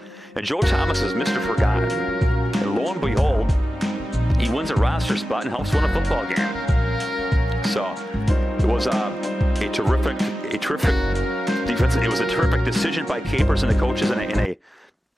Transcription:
0.61 1.00 F#1 loud
0.61 1.65 F#3 medium
0.61 3.14 F#3 medium
0.61 3.14 C#4 medium
0.61 1.65 C#4 medium
0.61 0.91 F#4 loud
0.61 3.14 A#4 loud
0.61 1.66 A#4 loud
0.61 3.14 F5 medium
0.61 1.66 F5 medium
0.61 kick loud
0.61 closed hi-hat medium
0.93 1.22 A#4 medium
0.93 closed hi-hat soft
0.93 shaker medium
1.26 1.42 C5 medium
1.26 finger snap medium
1.26 snare loud
1.26 closed hi-hat medium
1.44 1.57 A#4 medium
1.44 muted upright bass stroke soft
1.57 1.83 A#1 medium
1.57 2.67 A#4 medium
1.57 kick loud
1.57 shaker medium
1.74 2.91 F#3 medium
1.74 2.91 C#4 medium
1.74 2.92 F4 medium
1.74 2.92 A#4 loud
1.90 closed hi-hat loud
2.08 muted upright bass stroke soft
2.21 2.46 A#1 medium
2.21 kick medium
2.21 shaker soft
2.53 finger snap medium
2.53 snare loud
2.53 closed hi-hat medium
2.86 snare soft
2.86 shaker medium
3.03 3.14 G#1 medium
3.16 3.55 G1 loud
3.16 5.70 G3 medium
3.16 5.70 C4 medium
3.16 5.70 D#4 loud
3.16 kick loud
3.16 closed hi-hat medium
3.49 kick medium
3.49 closed hi-hat medium
3.49 shaker soft
3.81 finger snap medium
3.81 snare loud
3.81 closed hi-hat medium
3.99 muted upright bass stroke soft
4.13 4.38 A#1 medium
4.13 shaker medium
4.30 kick medium
4.45 closed hi-hat medium
4.63 muted upright bass stroke soft
4.63 snare soft
4.76 5.01 A#1 medium
4.76 kick medium
4.76 shaker soft
5.09 finger snap medium
5.09 snare loud
5.09 closed hi-hat medium
5.41 shaker medium
5.59 5.70 G1 medium
5.71 6.11 F#1 loud
5.71 8.25 F#3 medium
5.71 8.25 C#4 medium
5.71 6.01 F#4 loud
5.71 8.25 A#4 loud
5.71 8.25 F5 medium
5.71 kick loud
5.71 closed hi-hat medium
6.05 6.34 A#4 medium
6.05 closed hi-hat medium
6.05 shaker medium
6.36 6.53 C5 medium
6.36 finger snap medium
6.36 snare loud
6.36 closed hi-hat medium
6.54 6.67 A#4 medium
6.54 muted upright bass stroke medium
6.68 6.93 A#1 medium
6.68 7.77 A#4 medium
6.68 kick loud
6.68 shaker medium
7.00 closed hi-hat loud
7.18 muted upright bass stroke soft
7.31 7.57 A#1 loud
7.31 kick loud
7.31 shaker soft
7.64 finger snap medium
7.64 snare loud
7.64 closed hi-hat medium
7.96 snare soft
7.96 shaker medium
8.14 8.25 G#1 medium
8.28 8.73 G3 medium
8.28 10.81 G3 medium
8.28 10.81 C4 medium
8.28 10.81 D#4 loud
8.28 8.73 D#4 medium
8.28 8.74 F4 medium
8.28 8.74 C5 loud
8.28 kick loud
8.28 closed hi-hat medium
8.59 kick medium
8.59 closed hi-hat medium
8.59 shaker medium
8.77 9.20 G3 medium
8.77 9.20 D#4 medium
8.77 9.21 F4 medium
8.77 9.21 C5 loud
8.92 finger snap medium
8.92 snare loud
8.92 closed hi-hat medium
9.23 10.42 G3 medium
9.23 10.42 D#4 medium
9.23 10.42 F4 medium
9.23 10.43 C5 loud
9.23 closed hi-hat medium
9.23 shaker medium
9.41 kick medium
9.56 closed hi-hat medium
9.87 kick loud
9.87 shaker soft
10.19 finger snap medium
10.19 snare loud
10.19 closed hi-hat medium
10.52 shaker medium
10.82 11.21 F#1 loud
10.82 11.86 F#3 medium
10.82 13.36 F#3 medium
10.82 13.36 C#4 medium
10.82 11.86 C#4 medium
10.82 11.13 F#4 loud
10.82 13.36 A#4 loud
10.82 11.87 A#4 loud
10.82 13.36 F5 medium
10.82 11.87 F5 medium
10.82 kick loud
10.82 closed hi-hat medium
11.15 11.44 A#4 medium
11.15 closed hi-hat soft
11.15 shaker medium
11.47 11.63 C5 medium
11.47 finger snap medium
11.47 snare loud
11.47 closed hi-hat medium
11.65 11.78 A#4 medium
11.65 muted upright bass stroke soft
11.79 12.04 A#1 medium
11.79 12.88 A#4 medium
11.79 kick loud
11.79 shaker medium
11.95 13.12 F#3 medium
11.95 13.13 C#4 medium
11.95 13.13 F4 medium
11.95 13.13 A#4 loud
12.11 closed hi-hat medium
12.29 muted upright bass stroke soft
12.42 12.67 A#1 medium
12.42 kick loud
12.42 shaker soft
12.75 finger snap medium
12.75 snare loud
12.75 closed hi-hat medium
13.07 snare soft
13.07 shaker medium
13.25 13.36 G#1 medium
13.38 13.77 G1 loud
13.38 14.46 G3 medium
13.38 13.84 G3 medium
13.38 14.46 C4 medium
13.38 14.46 D#4 loud
13.38 13.84 D#4 medium
13.38 13.84 F4 medium
13.38 13.85 C5 loud
13.38 kick loud
13.38 closed hi-hat medium
13.70 kick medium
13.70 closed hi-hat medium
13.70 shaker medium
13.87 14.31 G3 medium
13.87 14.31 D#4 medium
13.87 14.31 F4 medium
13.87 14.32 C5 loud
14.02 finger snap medium
14.02 snare loud
14.02 closed hi-hat medium
14.20 muted upright bass stroke soft
14.33 14.46 A#1 medium
14.33 14.46 G3 medium
14.33 14.46 D#4 medium
14.33 14.46 F4 medium
14.33 14.46 C5 loud
14.33 shaker medium

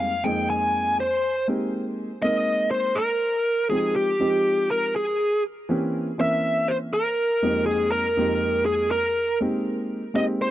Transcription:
0.00 0.11 G3 medium
0.00 0.10 G#3 medium
0.00 0.10 A#3 medium
0.00 0.10 C4 medium
0.00 0.11 D#4 medium
0.00 0.25 F5 medium
0.24 0.99 F2 medium
0.24 1.00 G#3 medium
0.24 1.00 A#3 medium
0.24 1.00 C4 medium
0.24 1.00 D#4 medium
0.24 1.00 G#4 medium
0.24 0.47 G5 medium
0.50 0.96 G#5 medium
1.00 1.46 C5 medium
1.48 2.08 G#3 medium
1.48 2.08 A#3 medium
1.48 2.09 C4 medium
1.48 2.09 D#4 medium
1.48 2.09 G4 medium
2.22 2.98 G#3 medium
2.22 2.98 A#3 medium
2.22 2.98 C4 medium
2.22 2.98 D#4 medium
2.22 2.99 A#4 medium
2.22 2.71 D#5 medium
2.71 2.97 C5 medium
2.95 3.66 A#4 medium
3.70 4.09 F3 medium
3.70 4.10 G#3 medium
3.70 4.10 C4 medium
3.70 4.10 D#4 medium
3.70 4.11 G4 medium
3.70 3.96 G#4 medium
3.96 4.71 G4 medium
4.19 4.95 F3 medium
4.19 4.96 G#3 medium
4.19 4.96 C4 medium
4.19 4.96 D#4 medium
4.19 4.96 G4 medium
4.71 4.96 A#4 medium
4.96 5.42 G#4 medium
5.69 6.08 E3 medium
5.69 6.08 A#3 medium
5.69 6.08 C4 medium
5.69 6.08 C#4 medium
5.69 6.09 G4 medium
6.18 6.94 E3 medium
6.18 6.94 A#3 medium
6.18 6.94 C4 medium
6.18 6.94 C#4 medium
6.18 6.95 A#4 medium
6.18 6.71 E5 medium
6.68 6.75 C5 medium
6.93 7.66 A#4 medium
7.42 8.03 F2 medium
7.42 8.03 G#3 medium
7.42 8.03 A#3 medium
7.42 8.03 C4 medium
7.42 8.03 D#4 medium
7.42 8.04 G4 medium
7.66 7.91 G#4 medium
7.92 8.65 A#4 medium
8.17 8.92 F2 medium
8.17 8.92 G#3 medium
8.17 8.93 A#3 medium
8.17 8.93 C4 medium
8.17 8.93 D#4 medium
8.17 8.93 G4 medium
8.66 8.89 G#4 medium
8.91 9.37 A#4 medium
9.41 10.01 G#3 medium
9.41 10.01 A#3 medium
9.41 10.01 C4 medium
9.41 10.02 D#4 medium
9.41 10.02 G4 medium
10.14 10.51 G#3 medium
10.14 10.51 A#3 medium
10.14 10.51 C4 medium
10.14 10.51 D#4 medium
10.14 10.51 G4 medium
10.14 10.22 D#5 medium
10.42 10.51 C5 medium

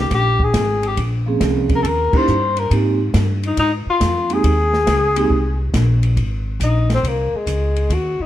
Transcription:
0.00 0.12 G4 medium
0.11 0.53 A#1 medium
0.11 0.45 G4 loud
0.11 kick soft
0.11 snare soft
0.11 ride medium
0.40 0.89 G#4 loud
0.40 kick medium
0.54 0.96 G#1 medium
0.54 kick soft
0.54 snare medium
0.54 hi-hat pedal soft
0.54 ride medium
0.83 ride soft
0.87 1.00 G4 medium
0.97 1.40 A#1 medium
0.97 kick soft
0.97 ride medium
1.26 1.81 F3 medium
1.26 1.81 A#3 medium
1.26 1.82 C4 medium
1.26 1.82 C#4 medium
1.26 1.82 G#4 medium
1.41 1.83 C2 medium
1.41 kick soft
1.41 snare medium
1.41 hi-hat pedal medium
1.41 ride medium
1.69 kick medium
1.69 ride medium
1.75 1.82 A#4 medium
1.83 2.11 D#2 medium
1.83 1.88 A4 medium
1.83 2.19 A#4 medium
1.83 kick soft
1.83 ride medium
2.12 2.26 A#3 medium
2.12 2.26 C#4 medium
2.12 2.26 D#4 medium
2.12 2.26 E4 medium
2.12 2.26 G4 medium
2.12 muted upright bass stroke soft
2.12 kick medium
2.12 crash medium
2.17 2.61 C5 loud
2.28 2.70 G2 medium
2.28 hi-hat pedal medium
2.57 2.72 A#4 medium
2.57 ride soft
2.70 3.13 G#2 medium
2.70 2.97 G#3 medium
2.70 2.97 A#3 medium
2.70 2.97 C4 medium
2.70 2.98 D#4 medium
2.70 2.97 G4 medium
2.70 kick soft
2.70 ride medium
3.14 3.56 G2 loud
3.14 kick soft
3.14 snare medium
3.14 hi-hat pedal soft
3.14 ride medium
3.43 3.58 D#4 medium
3.43 ride soft
3.57 3.84 G#2 medium
3.57 3.72 D#4 medium
3.57 kick soft
3.57 ride medium
3.86 4.34 F4 medium
3.86 muted upright bass stroke soft
4.01 4.43 F2 medium
4.01 kick soft
4.01 snare medium
4.01 hi-hat pedal medium
4.01 ride medium
4.29 4.42 G#3 medium
4.29 4.42 A#3 medium
4.29 4.43 C4 medium
4.29 4.43 D#4 medium
4.29 4.43 G4 medium
4.29 5.75 G#4 loud
4.29 ride soft
4.44 4.86 D#2 medium
4.44 kick soft
4.44 ride medium
4.73 snare soft
4.87 5.29 C#2 loud
4.87 kick soft
4.87 snare medium
4.87 hi-hat pedal soft
4.87 ride medium
5.15 5.28 G#3 medium
5.15 5.29 A#3 medium
5.15 5.29 C4 medium
5.15 5.29 D#4 medium
5.15 5.29 G4 medium
5.15 ride medium
5.30 5.72 C2 medium
5.30 kick soft
5.73 6.16 A#1 loud
5.73 kick soft
5.73 snare medium
5.73 hi-hat pedal medium
5.73 ride medium
6.03 ride soft
6.17 6.59 G#1 medium
6.17 kick soft
6.17 ride medium
6.60 7.02 A#1 medium
6.60 6.89 D#4 medium
6.60 kick soft
6.60 hi-hat pedal medium
6.60 ride medium
6.90 snare medium
6.90 ride soft
6.94 7.09 C4 medium
7.03 7.30 C2 medium
7.03 kick soft
7.03 ride medium
7.08 7.37 A#3 medium
7.33 7.95 G#3 medium
7.33 muted upright bass stroke soft
7.46 7.88 C#2 medium
7.46 kick soft
7.46 hi-hat pedal medium
7.46 ride medium
7.76 ride soft
7.90 8.17 D#2 medium
7.90 8.23 F#4 medium
7.90 kick soft
7.90 ride medium
8.19 8.25 D#4 medium
8.19 muted upright bass stroke soft

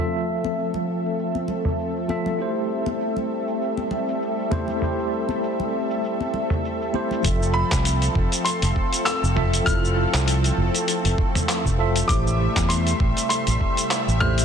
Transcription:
0.00 2.08 F3 medium
0.00 2.36 F3 medium
0.00 7.20 A3 medium
0.00 7.20 C4 medium
0.00 2.09 F4 medium
0.00 2.09 A4 medium
0.00 7.20 A4 medium
0.00 2.10 E5 medium
0.00 7.21 E5 medium
0.14 shaker soft
0.44 high conga medium
0.44 shaker medium
0.58 shaker soft
0.74 low conga medium
0.74 shaker soft
1.05 shaker medium
1.19 shaker soft
1.35 high conga medium
1.35 shaker soft
1.48 low conga medium
1.65 mid tom medium
1.65 shaker medium
1.79 shaker soft
1.96 shaker soft
2.08 2.36 F3 medium
2.08 2.36 F4 medium
2.08 2.36 A4 medium
2.08 2.37 E5 medium
2.08 high conga medium
2.26 low conga medium
2.26 shaker medium
2.37 7.20 G3 medium
2.37 4.47 A3 medium
2.37 4.48 E4 medium
2.37 4.49 G4 medium
2.37 shaker medium
2.42 4.49 C5 medium
2.57 shaker soft
2.86 high conga medium
2.86 shaker medium
3.01 shaker medium
3.16 low conga medium
3.16 shaker soft
3.48 shaker medium
3.61 shaker medium
3.77 high conga medium
3.77 shaker soft
3.91 low conga medium
4.08 shaker medium
4.22 shaker medium
4.39 shaker soft
4.50 4.78 A3 medium
4.50 4.78 E4 medium
4.50 4.79 G4 medium
4.50 4.79 C5 medium
4.50 mid tom medium
4.50 high conga medium
4.68 low conga medium
4.68 shaker medium
4.80 6.90 A3 medium
4.80 6.90 E4 medium
4.80 6.91 G4 medium
4.80 mid tom medium
4.80 shaker soft
4.84 6.92 C5 medium
5.00 shaker soft
5.29 high conga medium
5.29 shaker medium
5.43 shaker medium
5.60 low conga medium
5.60 shaker soft
5.91 shaker medium
6.04 shaker soft
6.21 high conga medium
6.21 shaker soft
6.34 low conga medium
6.50 mid tom medium
6.50 shaker medium
6.65 shaker soft
6.82 shaker soft
6.93 7.21 A3 medium
6.93 7.21 E4 medium
6.93 7.21 G4 medium
6.93 7.22 C5 medium
6.93 high conga medium
7.11 low conga medium
7.11 shaker medium
7.22 7.61 F1 loud
7.22 9.32 F3 medium
7.22 12.05 F3 medium
7.22 14.45 A3 medium
7.22 12.05 C4 medium
7.22 9.33 F4 medium
7.22 12.05 A4 medium
7.22 9.34 A4 medium
7.22 kick loud
7.22 closed hi-hat medium
7.22 shaker medium
7.27 9.34 E5 medium
7.43 shaker soft
7.54 8.48 B5 loud
7.72 8.07 C2 medium
7.72 kick loud
7.72 clap medium
7.72 closed hi-hat soft
7.72 shaker medium
7.85 closed hi-hat medium
7.85 shaker medium
8.02 closed hi-hat soft
8.02 shaker soft
8.15 8.26 F1 medium
8.15 kick loud
8.32 closed hi-hat soft
8.32 shaker medium
8.45 9.07 C6 medium
8.45 closed hi-hat medium
8.45 shaker medium
8.62 8.71 F1 loud
8.62 closed hi-hat soft
8.62 shaker soft
8.76 kick medium
8.93 closed hi-hat soft
8.93 shaker medium
9.05 9.62 E6 medium
9.05 clap medium
9.05 closed hi-hat medium
9.05 shaker medium
9.23 9.59 F1 medium
9.23 shaker soft
9.35 9.63 F3 medium
9.35 9.63 F4 medium
9.35 9.64 A4 medium
9.35 9.64 E5 loud
9.35 mid tom medium
9.54 closed hi-hat soft
9.54 shaker medium
9.64 10.04 F1 loud
9.64 11.74 F3 medium
9.64 11.75 F4 medium
9.64 11.76 A4 medium
9.64 10.23 F6 loud
9.64 kick loud
9.64 closed hi-hat medium
9.64 mid tom medium
9.64 shaker medium
9.85 shaker soft
10.14 10.50 C2 medium
10.14 clap medium
10.14 closed hi-hat soft
10.14 shaker medium
10.28 closed hi-hat medium
10.28 shaker medium
10.44 closed hi-hat soft
10.44 shaker soft
10.57 10.68 F1 medium
10.75 closed hi-hat soft
10.75 shaker medium
10.88 closed hi-hat medium
10.88 shaker medium
11.05 11.13 F1 loud
11.05 closed hi-hat soft
11.05 shaker soft
11.18 kick loud
11.35 closed hi-hat soft
11.35 mid tom medium
11.35 shaker medium
11.49 clap medium
11.49 closed hi-hat medium
11.49 shaker medium
11.65 12.01 F1 medium
11.65 kick medium
11.65 shaker soft
11.78 12.05 F3 medium
11.78 12.06 F4 medium
11.78 12.06 A4 medium
11.78 12.07 E5 loud
11.96 closed hi-hat soft
11.96 shaker medium
12.07 12.46 A1 loud
12.07 14.45 C3 medium
12.07 14.45 G3 medium
12.07 14.17 A3 medium
12.07 14.18 E4 medium
12.07 14.19 G4 medium
12.07 14.45 E5 medium
12.07 12.71 D6 medium
12.07 kick loud
12.07 closed hi-hat medium
12.07 shaker medium
12.12 14.19 C5 medium
12.27 shaker soft
12.56 12.92 E2 medium
12.56 kick loud
12.56 clap medium
12.56 closed hi-hat soft
12.56 shaker medium
12.69 13.28 C6 medium
12.69 closed hi-hat medium
12.69 shaker medium
12.87 closed hi-hat soft
12.87 shaker soft
13.00 13.11 A1 medium
13.00 kick loud
13.17 closed hi-hat soft
13.17 shaker medium
13.29 14.23 C6 medium
13.29 closed hi-hat medium
13.29 shaker medium
13.47 13.56 A1 loud
13.47 closed hi-hat soft
13.47 shaker soft
13.61 kick medium
13.77 closed hi-hat soft
13.77 shaker medium
13.91 clap medium
13.91 closed hi-hat medium
13.91 shaker medium
14.08 14.44 A1 medium
14.08 shaker soft
14.20 14.45 A3 medium
14.20 14.45 E4 medium
14.20 14.45 G4 medium
14.20 14.45 C5 loud
14.20 14.43 F6 loud
14.20 mid tom medium
14.38 closed hi-hat soft
14.38 shaker medium

